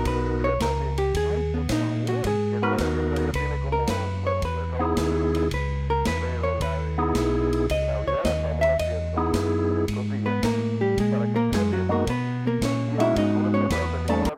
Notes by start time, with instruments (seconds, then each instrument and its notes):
Already playing: tonewheel organ B3 D#4 F#4 A#4
0.05 tonewheel organ B1, hollow-body jazz guitar B4, kick, ride
0.44 hollow-body jazz guitar C#5
0.60 tonewheel organ C#2, hollow-body jazz guitar A#4, kick, snare, hi-hat pedal, ride
0.97 hollow-body jazz guitar G4, ride
1.14 tonewheel organ D#2, hollow-body jazz guitar G#4, kick, ride
1.54 hollow-body jazz guitar B3
1.69 tonewheel organ A#2, hollow-body jazz guitar D#4, kick, snare, hi-hat pedal, ride
2.07 hollow-body jazz guitar F#4, ride
2.24 tonewheel organ G#2, hollow-body jazz guitar G#4, kick, ride
2.62 tonewheel organ B3 D#4 F#4 A#4, hollow-body jazz guitar B4
2.78 tonewheel organ D#2, kick, snare, hi-hat pedal, ride
3.16 ride
3.33 tonewheel organ C#2, hollow-body jazz guitar B4, kick, ride
3.72 hollow-body jazz guitar A#4
3.87 tonewheel organ F#2, hollow-body jazz guitar B4, kick, snare, hi-hat pedal, ride
4.27 hollow-body jazz guitar C#5
4.42 tonewheel organ E2, hollow-body jazz guitar B4, kick, ride
4.79 tonewheel organ B3 D#4 E4 G#4
4.97 tonewheel organ D#2, kick, snare, hi-hat pedal, ride
5.35 ride
5.51 tonewheel organ C#2, hollow-body jazz guitar B4, kick, ride
5.90 hollow-body jazz guitar A#4
6.05 tonewheel organ E2, hollow-body jazz guitar B4, kick, snare, hi-hat pedal, ride
6.43 hollow-body jazz guitar C#5
6.60 tonewheel organ D#2, hollow-body jazz guitar B4, kick, ride
6.98 tonewheel organ B3 D#4 E4 G#4
7.15 tonewheel organ B1, kick, snare, hi-hat pedal, ride
7.53 ride
7.69 tonewheel organ C#2, hollow-body jazz guitar D#5, kick, ride
8.06 tonewheel organ C#2, hollow-body jazz guitar C#5
8.24 tonewheel organ D#2, hollow-body jazz guitar D#5, kick, snare, hi-hat pedal, ride
8.61 hollow-body jazz guitar E5, ride
8.79 tonewheel organ E2, hollow-body jazz guitar D#5, kick, ride
9.17 tonewheel organ B3 D#4 E4 G#4
9.33 tonewheel organ F#2, kick, snare, hi-hat pedal, ride
9.88 tonewheel organ G#2, kick, ride
10.26 hollow-body jazz guitar B3 B4
10.43 tonewheel organ A2, hollow-body jazz guitar A#3 A#4, kick, snare, hi-hat pedal, ride
10.81 hollow-body jazz guitar G3 G4
10.97 tonewheel organ A#2, hollow-body jazz guitar G#3 G#4, kick, ride
11.36 hollow-body jazz guitar A#3 A#4
11.52 tonewheel organ F#2, hollow-body jazz guitar G#3 G#4, kick, snare, hi-hat pedal, ride
11.73 hollow-body jazz guitar F#3 F#4
11.89 tonewheel organ G#3 B3 D#4 F#4, hollow-body jazz guitar A#3 A#4
12.06 tonewheel organ B2, hollow-body jazz guitar B3 B4, kick, ride
12.47 hollow-body jazz guitar A#3 A#4
12.61 tonewheel organ A#2, hollow-body jazz guitar C#4 C#5, kick, snare, hi-hat pedal, ride
12.98 tonewheel organ G#3 B3 D#4 F#4, hollow-body jazz guitar E4 E5, ride
13.15 tonewheel organ G#2, hollow-body jazz guitar D#4 D#5, kick, ride
13.54 hollow-body jazz guitar C#4 C#5
13.70 tonewheel organ E2, hollow-body jazz guitar B3 B4, kick, snare, hi-hat pedal, ride
14.08 tonewheel organ G3 A#3 C#4 D#4, hollow-body jazz guitar A3 A4, ride
14.25 tonewheel organ D#2, kick, ride